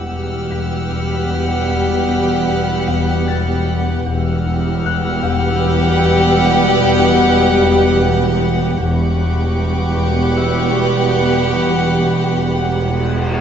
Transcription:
Already playing: E1 E2 B2 G3 B3 G4 F#5 E6 A6
0.13 E2 F6
0.51 E2 B6
0.91 E2 B6
1.30 E2
1.69 E2
2.09 E2
2.48 E2
2.87 E2
3.28 E2 A6
3.67 E2
4.06 E1 E2 B2 G3 B3 G4 F#5 E6 F6
4.46 E2
4.86 E2 F#6
5.23 E2
5.64 E2
6.04 E2
6.42 E2
6.82 E2
7.22 E2
7.61 E2
8.01 E2
8.39 E2
8.77 E1 E2 B2 G3 B3 G4 F#5 B5 C#6 D6
9.18 E2
9.57 E2
9.97 E2
10.37 E5 E6
10.76 E2
11.16 E2
11.56 E2
11.96 E2
12.35 E2
12.75 E2
13.14 E2

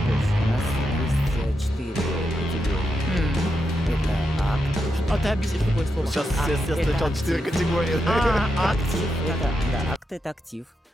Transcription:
0.06 C#1 C#2, mid tom
0.22 G#1 G#2, mid tom
0.40 A1 A2, mid tom
0.57 C#1 C#2, mid tom
0.75 floor tom
0.92 D#1 D#2, floor tom
1.10 C#1 C#2, floor tom
1.27 C#1 C#2, kick, ride
1.44 C#1 C#2
1.62 ride
1.95 E1 E2, snare, ride
2.31 ride
2.64 C#1 C#2, kick, ride
3.00 ride
3.17 E1 E2, kick
3.34 snare, ride
3.69 ride
3.86 D#1 D#2, kick
4.04 kick, ride
4.39 C#1 C#2, kick, ride
4.74 C#1 C#2, snare, ride
5.08 D#1 D#2, kick, ride
5.27 C#1 C#2
5.43 ride
5.60 A1 A2, kick
5.78 C#1 C#2, ride
6.14 snare, ride
6.30 C#1 C#2, kick
6.49 ride
6.66 C#1 C#2
6.82 C#1 C#2, kick, ride
7.00 C#1 C#2
7.18 ride
7.52 E1 E2, snare, ride
7.87 ride
8.21 C#1 C#2, kick, ride
8.56 ride
8.73 E1 E2, kick
8.91 snare, ride
9.27 ride
9.43 D#1 D#2, kick
9.61 kick, ride

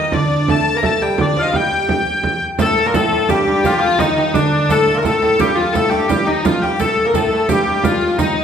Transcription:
Already playing: D#3 D#4 D#5
0.12 D3 D4 D5, frame drum
0.30 frame drum
0.48 A3 A4 A5, frame drum
0.66 frame drum
0.75 A#3 A#4 A#5
0.83 A3 A4 A5, frame drum
1.00 G3 G4 G5, frame drum
1.18 D3 D4 D5, frame drum
1.36 F3 F4 F5, frame drum
1.41 F3 D#5
1.45 F4 F5
1.53 G3 G4 G5, frame drum
1.89 frame drum
2.23 frame drum
2.58 A2 A3 A4, riq, frame drum
2.77 frame drum
2.85 A#2 A#3 A#4
2.94 A2 A3 A4, riq, frame drum
3.12 A2, frame drum
3.29 G2 G3 G4, riq, frame drum
3.46 G2 G3, frame drum
3.63 F2 F4 G4, riq, frame drum
3.67 F4
3.73 G4
3.78 F2 F4, frame drum
3.99 D#2 D#4, riq, frame drum
4.17 D#2, frame drum
4.34 D2 D4, riq, frame drum
4.52 frame drum
4.69 A2 A3 A4, riq, frame drum
4.88 frame drum
4.95 A#2 A#4
5.03 A2 A3 A4, riq, frame drum
5.21 A2 A3 A4, frame drum
5.38 G2 G3 G4, riq, frame drum
5.55 F2 F4, frame drum
5.73 A2 A3 A4, riq, frame drum
5.90 G2 G4, riq
6.08 G2 G3 G4, riq, frame drum
6.26 D#2 D#4, riq, frame drum
6.45 F2 F4, riq, frame drum
6.62 G2 G3 G4
6.79 A2 A3 A4, riq, frame drum
6.97 frame drum
7.05 A#2 A#3 A#4
7.14 A2 A3 A4, riq, frame drum
7.31 A2 A3, frame drum
7.49 G2 G3 G4, riq, frame drum
7.66 G2 G3 G4, frame drum
7.84 F2 F4, riq, frame drum
8.01 F2, frame drum
8.17 D#2 D#4, riq, frame drum
8.37 frame drum

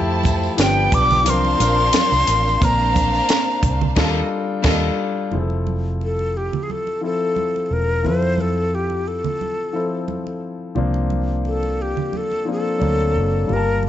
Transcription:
Already playing: F2 F3 A3 E4 G4 C5 A5
0.24 kick, closed hi-hat, tambourine, high conga
0.43 tambourine
0.57 G1 F3 B3 D4 G4 B4 G5, snare, closed hi-hat, tambourine, muted conga
0.62 G5
0.92 B1 D6, kick, closed hi-hat
1.11 tambourine, low conga
1.25 C2 F3 C4 D4 A#4 F5, closed hi-hat, tambourine, muted conga, high conga
1.30 C6
1.45 muted conga
1.58 A#1 F3 C4 D4 A#4, closed hi-hat, tambourine, high conga
1.93 snare, closed hi-hat, tambourine, muted conga, high conga
2.12 C2, tambourine, muted conga
2.27 A1, closed hi-hat, tambourine
2.48 tambourine
2.60 A#1 A#3 C4 D4 A#4 C5 F5, kick, closed hi-hat, tambourine, muted conga, low conga
2.65 A#5
2.80 muted conga
2.96 kick, closed hi-hat, tambourine, high conga
3.15 tambourine
3.29 snare, closed hi-hat, tambourine, muted conga
3.63 C2, kick, closed hi-hat
3.81 low conga
3.96 D#2 G3 A#3 D4 F4 A4 D#5, kick, snare, crash
4.62 D#2 G3 A#3 D4 F4 A4 D#5, kick, snare, crash
5.31 F1 F3 C4 E4 G#4, low conga
5.41 A4
5.50 muted conga
5.67 high conga
6.01 A4, muted conga
6.19 muted conga
6.37 G4
6.53 low conga
6.63 G#4
6.70 A4, high conga
6.87 muted conga
7.01 F3 C4 E4 A4
7.36 high conga
7.56 muted conga
7.66 A4
7.71 E1 A#4
8.03 F2 F3 C4 E4 A4 C5, low conga
8.22 muted conga
8.38 A4, high conga
8.75 G4
8.90 muted conga
9.08 A4
9.24 low conga
9.41 high conga
9.73 F3 C4 E4 A4
10.08 high conga
10.27 muted conga
10.75 C2 F3 A#3 C4 D4, muted conga, low conga
10.94 muted conga
11.10 high conga
11.45 A4, muted conga
11.63 muted conga
11.82 G4
11.97 low conga
12.13 A4, muted conga, high conga
12.32 muted conga
12.45 F3 A#3 C4 D4
12.52 A4
12.79 D2 F#3 A#3 C4 D4, muted conga, high conga
13.00 muted conga
13.16 F#1
13.47 G1 G3 A#3 F4 G4, muted conga, low conga
13.53 A#4 A5
13.83 high conga

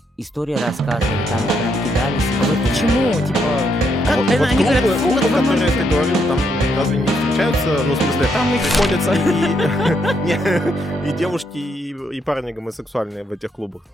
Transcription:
0.56 snare
0.67 high tom
0.79 mid tom
0.91 floor tom
1.01 G1 G2 D3 G3 D4 B4, kick, closed hi-hat, cowbell
1.26 closed hi-hat
1.38 closed hi-hat
1.48 A#1 A#2 F3 A#3 A#4, snare, closed hi-hat, cowbell
1.62 snare
1.73 closed hi-hat
1.85 closed hi-hat
1.95 G1 G2 D3 G3, kick, closed hi-hat, cowbell
2.19 C2 C3 G3 C4 C5, kick, closed hi-hat
2.31 closed hi-hat
2.42 snare, closed hi-hat, cowbell
2.65 D2 D3 G3 A3 D4 B4, kick, closed hi-hat
2.88 G1 G2 D3 G3, kick, closed hi-hat, cowbell
3.12 G1 G2 D3, closed hi-hat
3.34 A#1 A#2 F3 A#3 A#4, snare, closed hi-hat, cowbell
3.58 closed hi-hat
3.81 F1 F2 C3 F3 G3 D4 B4, kick, closed hi-hat, cowbell
4.04 G2 G3 D4 G4, kick, closed hi-hat
4.28 G1 G2 D3, snare, closed hi-hat, cowbell
4.51 G1 G2 D3 G3, kick, closed hi-hat
4.73 C2 C3 G3 C4 C5, kick, closed hi-hat, cowbell
4.98 closed hi-hat
5.09 closed hi-hat
5.20 D#2 D#3 A#3 D#4 D#5, snare, closed hi-hat, cowbell
5.44 closed hi-hat
5.56 closed hi-hat
5.67 C2 C3 G3 C4, kick, closed hi-hat, cowbell
5.90 F2 F3 C4 F4 C5, kick, closed hi-hat
6.03 closed hi-hat
6.14 snare, closed hi-hat, cowbell
6.38 G2 G3 C4 D4 G4 C5, kick, closed hi-hat
6.60 C2 C3 G3 C4, kick, closed hi-hat, cowbell
6.84 C2 C3 G3, closed hi-hat
7.07 D#2 D#3 A#3 D#4 D#5, snare, closed hi-hat, cowbell
7.31 closed hi-hat
7.53 D#2 D#3 A#3 D#4, kick, closed hi-hat, cowbell
7.77 closed hi-hat
7.99 F2 F3 G3 C4 F4 C5, snare, closed hi-hat, cowbell
8.22 G1 G3 B3 D4 B4, kick, crash, cowbell
8.26 B4

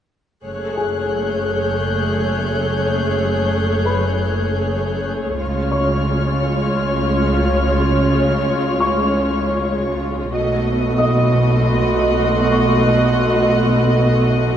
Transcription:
0.45 F#1 F#2 A3 G#4 C#5 F#6
0.77 G#4 G#5
1.09 G6
3.85 B4 B5
5.39 C#2 C#3 G#3 F4 C#5 C#6 F6
5.72 C#5 C#6
8.80 C#6
10.34 B1 B2 A3 F#4 D#5 B5
10.97 D#5 C6 D#6
11.59 F#6
12.52 C#6

